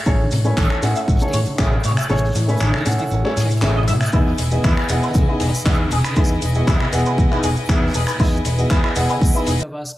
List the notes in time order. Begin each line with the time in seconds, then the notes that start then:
0.06 A1 A3 C#4 E4 G#4 A4 C#5, kick, maracas
0.31 A2, open hi-hat, maracas
0.44 A3 C#4 E4 B4 C#5 G#5, maracas
0.57 A1 A4, kick, clap, maracas
0.70 A4, finger snap
0.82 A2 A3 C#4 E4 F#5 G#5, open hi-hat, maracas
0.96 E5, maracas
1.08 A1, kick, maracas
1.21 A3 C#4 E4 G#4 A4 C#5
1.33 A2 C#5, open hi-hat, maracas
1.46 muted fingered electric bass stroke, maracas
1.58 A1 A3 C#4 E4 G#4 E5, kick, clap, maracas
1.84 A2 C#5, open hi-hat, maracas
1.97 E5, finger snap, maracas
2.09 A1 A3 C#4 E4 G#4 A4 C#5, maracas
2.35 A2, open hi-hat, maracas
2.48 A3 C#4 E4 B4 C#5 G#5, maracas
2.60 A1 A4, clap, maracas
2.74 A4, finger snap
2.86 A2 A3 C#4 E4 F#5 G#5, open hi-hat, maracas
2.99 E5, maracas
3.11 A1, swell, maracas
3.24 A3 C#4 E4 G#4 A4 C#5, clap
3.37 A2 G#4, open hi-hat, maracas
3.50 maracas
3.62 A1 A3 C#4 E4 G#4 E5, clap, maracas
3.75 D#5
3.88 A2 E5, open hi-hat, maracas
4.01 E5, finger snap, maracas
4.12 E2 B3 D#4 E4 G#4 B4 D#5 G#5, kick, maracas
4.38 E1, open hi-hat, maracas
4.51 B3 E4 F#4 G#4 D#5, maracas
4.64 E2 E4, kick, clap, maracas
4.77 E4, finger snap
4.89 E1 B3 E4 G#4 D#5 F#5, open hi-hat, maracas
5.03 B4, maracas
5.14 E2, kick, maracas
5.27 B3 D#4 E4 G#4 D#5
5.40 E1 G#4, open hi-hat, maracas
5.53 muted fingered electric bass stroke, maracas
5.65 E2 B3 D#4 E4 G#4 E5, kick, clap, maracas
5.91 E1 G#4, open hi-hat, maracas
6.04 B4, finger snap, maracas
6.16 E2 B3 D#4 E4 G#4 D#5, kick, maracas
6.42 E1, open hi-hat, maracas
6.54 B3 E4 F#4 G#4 D#5, maracas
6.67 E2 E4, kick, clap, maracas
6.80 E4, finger snap
6.92 E1 B3 E4 G#4 D#5 F#5, open hi-hat, maracas
7.06 B4, maracas
7.18 E2, kick, maracas
7.31 B3 D#4 E4 G#4 D#5, clap
7.43 E1 G#4, open hi-hat, maracas
7.56 muted fingered electric bass stroke, maracas
7.69 E2 B3 D#4 E4 G#4 E5, kick, clap, maracas
7.94 E1 G#4, open hi-hat, maracas
8.07 B4, finger snap, maracas
8.19 E2 B3 D#4 E4 G#4 D#5, kick, maracas
8.45 E1, open hi-hat, maracas
8.58 B3 E4 F#4 G#4 D#5, maracas
8.71 E2 E4, kick, clap, maracas
8.84 E4, finger snap
8.95 E1 B3 E4 G#4 D#5 F#5, open hi-hat, maracas
9.09 B4, maracas
9.21 E2, kick, maracas
9.34 B3 D#4 E4 G#4 D#5
9.47 E1 G#4, open hi-hat, maracas
9.60 muted fingered electric bass stroke, maracas